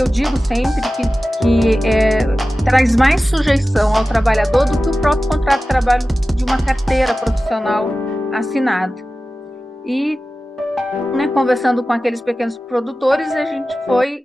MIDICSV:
0, 0, Header, 1, 4, 480
1, 0, Start_track
1, 0, Key_signature, 1, "major"
1, 0, Tempo, 389610
1, 71, Time_signature, 4, 2, 24, 8
1, 17279, End_track
2, 0, Start_track
2, 0, Title_t, "Felt piano"
2, 0, Program_c, 0, 0
2, 0, Control_c, 0, 64, 127
2, 0, Note_on_c, 0, 55, 76
2, 0, Note_on_c, 0, 59, 72
2, 0, Note_on_c, 0, 64, 64
2, 0, Note_on_c, 0, 67, 84
2, 793, Note_on_c, 0, 79, 71
2, 1016, Note_off_c, 0, 79, 0
2, 1029, Note_on_c, 0, 76, 77
2, 1477, Note_off_c, 0, 76, 0
2, 1513, Note_on_c, 0, 76, 69
2, 1674, Note_off_c, 0, 55, 0
2, 1692, Note_off_c, 0, 59, 0
2, 1711, Note_off_c, 0, 64, 0
2, 1725, Note_on_c, 0, 55, 63
2, 1729, Note_off_c, 0, 67, 0
2, 1736, Note_off_c, 0, 76, 0
2, 1744, Note_on_c, 0, 59, 56
2, 1753, Note_on_c, 0, 74, 77
2, 1762, Note_on_c, 0, 64, 56
2, 1781, Note_on_c, 0, 67, 68
2, 1922, Note_off_c, 0, 55, 0
2, 1941, Note_on_c, 0, 55, 81
2, 1976, Note_off_c, 0, 74, 0
2, 1978, Note_on_c, 0, 57, 75
2, 1988, Note_off_c, 0, 59, 0
2, 1997, Note_off_c, 0, 64, 0
2, 2006, Control_c, 0, 64, 0
2, 2007, Note_off_c, 0, 67, 0
2, 2015, Note_on_c, 0, 62, 73
2, 2052, Note_on_c, 0, 67, 91
2, 2249, Control_c, 0, 64, 127
2, 5355, Note_on_c, 0, 74, 82
2, 5577, Note_off_c, 0, 74, 0
2, 5591, Note_on_c, 0, 79, 81
2, 5757, Note_off_c, 0, 55, 0
2, 5775, Note_off_c, 0, 57, 0
2, 5775, Note_on_c, 0, 55, 78
2, 5794, Note_off_c, 0, 62, 0
2, 5812, Note_on_c, 0, 59, 70
2, 5813, Note_off_c, 0, 67, 0
2, 5815, Note_off_c, 0, 79, 0
2, 5847, Control_c, 0, 64, 0
2, 5849, Note_on_c, 0, 64, 66
2, 5886, Note_on_c, 0, 67, 80
2, 6062, Control_c, 0, 64, 127
2, 8473, Note_on_c, 0, 79, 71
2, 8696, Note_off_c, 0, 79, 0
2, 8709, Note_on_c, 0, 76, 74
2, 9157, Note_off_c, 0, 76, 0
2, 9191, Note_on_c, 0, 76, 69
2, 9354, Note_off_c, 0, 55, 0
2, 9373, Note_off_c, 0, 59, 0
2, 9391, Note_off_c, 0, 64, 0
2, 9406, Note_on_c, 0, 55, 61
2, 9410, Note_off_c, 0, 67, 0
2, 9415, Note_off_c, 0, 76, 0
2, 9424, Note_on_c, 0, 59, 57
2, 9433, Note_on_c, 0, 74, 80
2, 9442, Note_on_c, 0, 64, 57
2, 9461, Note_on_c, 0, 67, 66
2, 9602, Note_off_c, 0, 55, 0
2, 9620, Note_on_c, 0, 55, 74
2, 9656, Note_off_c, 0, 74, 0
2, 9658, Note_on_c, 0, 57, 65
2, 9668, Note_off_c, 0, 59, 0
2, 9677, Note_off_c, 0, 64, 0
2, 9686, Note_off_c, 0, 67, 0
2, 9688, Control_c, 0, 64, 0
2, 9695, Note_on_c, 0, 62, 67
2, 9731, Note_on_c, 0, 67, 84
2, 9908, Control_c, 0, 64, 127
2, 13036, Note_on_c, 0, 74, 77
2, 13257, Note_off_c, 0, 74, 0
2, 13272, Note_on_c, 0, 79, 77
2, 13437, Note_off_c, 0, 55, 0
2, 13456, Note_off_c, 0, 57, 0
2, 13456, Note_on_c, 0, 55, 76
2, 13474, Note_off_c, 0, 62, 0
2, 13492, Note_off_c, 0, 67, 0
2, 13493, Note_on_c, 0, 59, 67
2, 13495, Note_off_c, 0, 79, 0
2, 13530, Control_c, 0, 64, 0
2, 13530, Note_on_c, 0, 64, 58
2, 13567, Note_on_c, 0, 67, 77
2, 13739, Control_c, 0, 64, 127
2, 16153, Note_on_c, 0, 79, 69
2, 16376, Note_off_c, 0, 79, 0
2, 16389, Note_on_c, 0, 76, 72
2, 16837, Note_off_c, 0, 76, 0
2, 16872, Note_on_c, 0, 76, 69
2, 17035, Note_off_c, 0, 55, 0
2, 17053, Note_off_c, 0, 59, 0
2, 17072, Note_off_c, 0, 64, 0
2, 17086, Note_on_c, 0, 55, 59
2, 17090, Note_off_c, 0, 67, 0
2, 17095, Note_off_c, 0, 76, 0
2, 17104, Note_on_c, 0, 59, 53
2, 17113, Note_on_c, 0, 74, 76
2, 17123, Note_on_c, 0, 64, 54
2, 17141, Note_on_c, 0, 67, 66
2, 17279, Note_off_c, 0, 55, 0
2, 17279, Note_off_c, 0, 59, 0
2, 17279, Note_off_c, 0, 64, 0
2, 17279, Note_off_c, 0, 67, 0
2, 17279, Note_off_c, 0, 74, 0
2, 17279, End_track
3, 0, Start_track
3, 0, Title_t, "808-style bass"
3, 0, Program_c, 1, 38
3, 73, Note_on_c, 1, 28, 113
3, 425, Note_off_c, 1, 28, 0
3, 440, Note_on_c, 1, 28, 99
3, 778, Note_off_c, 1, 28, 0
3, 792, Note_on_c, 1, 28, 105
3, 1022, Note_off_c, 1, 28, 0
3, 1272, Note_on_c, 1, 28, 112
3, 1502, Note_off_c, 1, 28, 0
3, 1753, Note_on_c, 1, 40, 108
3, 1983, Note_off_c, 1, 40, 0
3, 1992, Note_on_c, 1, 31, 114
3, 2345, Note_off_c, 1, 31, 0
3, 2359, Note_on_c, 1, 31, 100
3, 2698, Note_off_c, 1, 31, 0
3, 2712, Note_on_c, 1, 31, 107
3, 3173, Note_off_c, 1, 31, 0
3, 3192, Note_on_c, 1, 43, 114
3, 3432, Note_on_c, 1, 35, 103
3, 3450, Note_off_c, 1, 43, 0
3, 3660, Note_off_c, 1, 35, 0
3, 3673, Note_on_c, 1, 31, 107
3, 3903, Note_off_c, 1, 31, 0
3, 3912, Note_on_c, 1, 31, 115
3, 4265, Note_off_c, 1, 31, 0
3, 4279, Note_on_c, 1, 43, 99
3, 4618, Note_off_c, 1, 43, 0
3, 4632, Note_on_c, 1, 31, 106
3, 5093, Note_off_c, 1, 31, 0
3, 5112, Note_on_c, 1, 31, 109
3, 5573, Note_off_c, 1, 31, 0
3, 5593, Note_on_c, 1, 31, 102
3, 5823, Note_off_c, 1, 31, 0
3, 5832, Note_on_c, 1, 28, 118
3, 6185, Note_off_c, 1, 28, 0
3, 6199, Note_on_c, 1, 28, 102
3, 6538, Note_off_c, 1, 28, 0
3, 6551, Note_on_c, 1, 28, 102
3, 6782, Note_off_c, 1, 28, 0
3, 7031, Note_on_c, 1, 28, 106
3, 7492, Note_off_c, 1, 28, 0
3, 7513, Note_on_c, 1, 28, 106
3, 7743, Note_off_c, 1, 28, 0
3, 7751, Note_on_c, 1, 28, 114
3, 8104, Note_off_c, 1, 28, 0
3, 8119, Note_on_c, 1, 28, 100
3, 8458, Note_off_c, 1, 28, 0
3, 8472, Note_on_c, 1, 28, 107
3, 8702, Note_off_c, 1, 28, 0
3, 8952, Note_on_c, 1, 28, 113
3, 9183, Note_off_c, 1, 28, 0
3, 17279, End_track
4, 0, Start_track
4, 0, Title_t, "Drums"
4, 72, Note_on_c, 9, 42, 81
4, 73, Note_on_c, 9, 36, 127
4, 195, Note_off_c, 9, 42, 0
4, 196, Note_off_c, 9, 36, 0
4, 201, Note_on_c, 9, 42, 60
4, 311, Note_on_c, 9, 39, 96
4, 315, Note_off_c, 9, 42, 0
4, 315, Note_on_c, 9, 42, 67
4, 434, Note_off_c, 9, 39, 0
4, 438, Note_off_c, 9, 42, 0
4, 439, Note_on_c, 9, 36, 93
4, 442, Note_on_c, 9, 42, 64
4, 552, Note_off_c, 9, 42, 0
4, 552, Note_on_c, 9, 42, 94
4, 563, Note_off_c, 9, 36, 0
4, 675, Note_off_c, 9, 42, 0
4, 680, Note_on_c, 9, 42, 59
4, 792, Note_on_c, 9, 36, 108
4, 794, Note_on_c, 9, 46, 92
4, 803, Note_off_c, 9, 42, 0
4, 916, Note_off_c, 9, 36, 0
4, 917, Note_off_c, 9, 46, 0
4, 1033, Note_on_c, 9, 39, 117
4, 1033, Note_on_c, 9, 42, 83
4, 1156, Note_off_c, 9, 39, 0
4, 1156, Note_off_c, 9, 42, 0
4, 1160, Note_on_c, 9, 42, 51
4, 1272, Note_on_c, 9, 36, 105
4, 1273, Note_off_c, 9, 42, 0
4, 1273, Note_on_c, 9, 42, 72
4, 1395, Note_off_c, 9, 36, 0
4, 1396, Note_off_c, 9, 42, 0
4, 1404, Note_on_c, 9, 42, 62
4, 1513, Note_off_c, 9, 42, 0
4, 1513, Note_on_c, 9, 42, 79
4, 1636, Note_off_c, 9, 42, 0
4, 1641, Note_on_c, 9, 42, 63
4, 1752, Note_off_c, 9, 42, 0
4, 1752, Note_on_c, 9, 42, 75
4, 1753, Note_on_c, 9, 36, 105
4, 1875, Note_off_c, 9, 42, 0
4, 1877, Note_off_c, 9, 36, 0
4, 1992, Note_on_c, 9, 36, 126
4, 1992, Note_on_c, 9, 42, 78
4, 2115, Note_off_c, 9, 36, 0
4, 2115, Note_off_c, 9, 42, 0
4, 2120, Note_on_c, 9, 42, 58
4, 2235, Note_off_c, 9, 42, 0
4, 2235, Note_on_c, 9, 42, 68
4, 2358, Note_off_c, 9, 42, 0
4, 2359, Note_on_c, 9, 36, 93
4, 2361, Note_on_c, 9, 42, 63
4, 2471, Note_off_c, 9, 42, 0
4, 2471, Note_on_c, 9, 42, 93
4, 2482, Note_off_c, 9, 36, 0
4, 2594, Note_off_c, 9, 42, 0
4, 2600, Note_on_c, 9, 42, 61
4, 2712, Note_off_c, 9, 42, 0
4, 2712, Note_on_c, 9, 36, 107
4, 2712, Note_on_c, 9, 42, 89
4, 2835, Note_off_c, 9, 36, 0
4, 2836, Note_off_c, 9, 42, 0
4, 2952, Note_on_c, 9, 39, 114
4, 2952, Note_on_c, 9, 42, 81
4, 3075, Note_off_c, 9, 39, 0
4, 3076, Note_off_c, 9, 42, 0
4, 3079, Note_on_c, 9, 42, 50
4, 3192, Note_off_c, 9, 42, 0
4, 3192, Note_on_c, 9, 36, 104
4, 3192, Note_on_c, 9, 42, 74
4, 3315, Note_off_c, 9, 36, 0
4, 3315, Note_off_c, 9, 42, 0
4, 3324, Note_on_c, 9, 42, 62
4, 3433, Note_off_c, 9, 42, 0
4, 3433, Note_on_c, 9, 42, 78
4, 3556, Note_off_c, 9, 42, 0
4, 3560, Note_on_c, 9, 42, 63
4, 3671, Note_off_c, 9, 42, 0
4, 3671, Note_on_c, 9, 42, 45
4, 3673, Note_on_c, 9, 36, 105
4, 3752, Note_off_c, 9, 42, 0
4, 3752, Note_on_c, 9, 42, 59
4, 3796, Note_off_c, 9, 36, 0
4, 3832, Note_off_c, 9, 42, 0
4, 3832, Note_on_c, 9, 42, 75
4, 3911, Note_off_c, 9, 42, 0
4, 3911, Note_on_c, 9, 42, 81
4, 3912, Note_on_c, 9, 36, 123
4, 4034, Note_off_c, 9, 42, 0
4, 4035, Note_off_c, 9, 36, 0
4, 4040, Note_on_c, 9, 42, 58
4, 4155, Note_off_c, 9, 42, 0
4, 4155, Note_on_c, 9, 42, 69
4, 4278, Note_off_c, 9, 42, 0
4, 4279, Note_on_c, 9, 36, 97
4, 4281, Note_on_c, 9, 42, 62
4, 4391, Note_off_c, 9, 42, 0
4, 4391, Note_on_c, 9, 42, 94
4, 4402, Note_off_c, 9, 36, 0
4, 4514, Note_off_c, 9, 42, 0
4, 4519, Note_on_c, 9, 42, 60
4, 4632, Note_on_c, 9, 36, 108
4, 4632, Note_on_c, 9, 46, 91
4, 4642, Note_off_c, 9, 42, 0
4, 4755, Note_off_c, 9, 36, 0
4, 4755, Note_off_c, 9, 46, 0
4, 4872, Note_on_c, 9, 39, 115
4, 4872, Note_on_c, 9, 42, 80
4, 4995, Note_off_c, 9, 39, 0
4, 4995, Note_off_c, 9, 42, 0
4, 4999, Note_on_c, 9, 42, 51
4, 5111, Note_on_c, 9, 36, 106
4, 5112, Note_off_c, 9, 42, 0
4, 5112, Note_on_c, 9, 42, 74
4, 5235, Note_off_c, 9, 36, 0
4, 5235, Note_off_c, 9, 42, 0
4, 5243, Note_on_c, 9, 42, 64
4, 5352, Note_off_c, 9, 42, 0
4, 5352, Note_on_c, 9, 42, 81
4, 5476, Note_off_c, 9, 42, 0
4, 5479, Note_on_c, 9, 42, 63
4, 5591, Note_off_c, 9, 42, 0
4, 5591, Note_on_c, 9, 42, 46
4, 5593, Note_on_c, 9, 36, 107
4, 5671, Note_off_c, 9, 42, 0
4, 5671, Note_on_c, 9, 42, 61
4, 5716, Note_off_c, 9, 36, 0
4, 5751, Note_off_c, 9, 42, 0
4, 5751, Note_on_c, 9, 42, 76
4, 5831, Note_off_c, 9, 42, 0
4, 5831, Note_on_c, 9, 42, 81
4, 5832, Note_on_c, 9, 36, 126
4, 5954, Note_off_c, 9, 42, 0
4, 5955, Note_off_c, 9, 36, 0
4, 5959, Note_on_c, 9, 42, 61
4, 6075, Note_off_c, 9, 42, 0
4, 6075, Note_on_c, 9, 42, 69
4, 6198, Note_off_c, 9, 42, 0
4, 6199, Note_on_c, 9, 36, 96
4, 6200, Note_on_c, 9, 42, 62
4, 6311, Note_off_c, 9, 42, 0
4, 6311, Note_on_c, 9, 42, 93
4, 6322, Note_off_c, 9, 36, 0
4, 6434, Note_off_c, 9, 42, 0
4, 6439, Note_on_c, 9, 42, 60
4, 6551, Note_on_c, 9, 36, 107
4, 6552, Note_off_c, 9, 42, 0
4, 6552, Note_on_c, 9, 42, 90
4, 6674, Note_off_c, 9, 36, 0
4, 6675, Note_off_c, 9, 42, 0
4, 6791, Note_on_c, 9, 39, 114
4, 6791, Note_on_c, 9, 42, 82
4, 6914, Note_off_c, 9, 39, 0
4, 6915, Note_off_c, 9, 42, 0
4, 6918, Note_on_c, 9, 42, 51
4, 7031, Note_off_c, 9, 42, 0
4, 7031, Note_on_c, 9, 36, 109
4, 7031, Note_on_c, 9, 42, 73
4, 7154, Note_off_c, 9, 36, 0
4, 7154, Note_off_c, 9, 42, 0
4, 7163, Note_on_c, 9, 42, 62
4, 7272, Note_off_c, 9, 42, 0
4, 7272, Note_on_c, 9, 42, 81
4, 7395, Note_off_c, 9, 42, 0
4, 7399, Note_on_c, 9, 42, 61
4, 7511, Note_off_c, 9, 42, 0
4, 7511, Note_on_c, 9, 42, 45
4, 7513, Note_on_c, 9, 36, 109
4, 7592, Note_off_c, 9, 42, 0
4, 7592, Note_on_c, 9, 42, 59
4, 7636, Note_off_c, 9, 36, 0
4, 7672, Note_off_c, 9, 42, 0
4, 7672, Note_on_c, 9, 42, 78
4, 7751, Note_off_c, 9, 42, 0
4, 7751, Note_on_c, 9, 42, 81
4, 7752, Note_on_c, 9, 36, 127
4, 7874, Note_off_c, 9, 42, 0
4, 7875, Note_off_c, 9, 36, 0
4, 7880, Note_on_c, 9, 42, 57
4, 7991, Note_on_c, 9, 39, 94
4, 7995, Note_off_c, 9, 42, 0
4, 7995, Note_on_c, 9, 42, 69
4, 8114, Note_off_c, 9, 39, 0
4, 8118, Note_off_c, 9, 42, 0
4, 8119, Note_on_c, 9, 36, 96
4, 8121, Note_on_c, 9, 42, 62
4, 8231, Note_off_c, 9, 42, 0
4, 8231, Note_on_c, 9, 42, 93
4, 8242, Note_off_c, 9, 36, 0
4, 8354, Note_off_c, 9, 42, 0
4, 8359, Note_on_c, 9, 42, 60
4, 8472, Note_on_c, 9, 36, 105
4, 8473, Note_on_c, 9, 46, 87
4, 8483, Note_off_c, 9, 42, 0
4, 8595, Note_off_c, 9, 36, 0
4, 8596, Note_off_c, 9, 46, 0
4, 8712, Note_on_c, 9, 39, 115
4, 8712, Note_on_c, 9, 42, 81
4, 8835, Note_off_c, 9, 39, 0
4, 8836, Note_off_c, 9, 42, 0
4, 8839, Note_on_c, 9, 42, 51
4, 8952, Note_on_c, 9, 36, 110
4, 8953, Note_off_c, 9, 42, 0
4, 8953, Note_on_c, 9, 42, 72
4, 9075, Note_off_c, 9, 36, 0
4, 9076, Note_off_c, 9, 42, 0
4, 9084, Note_on_c, 9, 42, 61
4, 9207, Note_off_c, 9, 42, 0
4, 17279, End_track
0, 0, End_of_file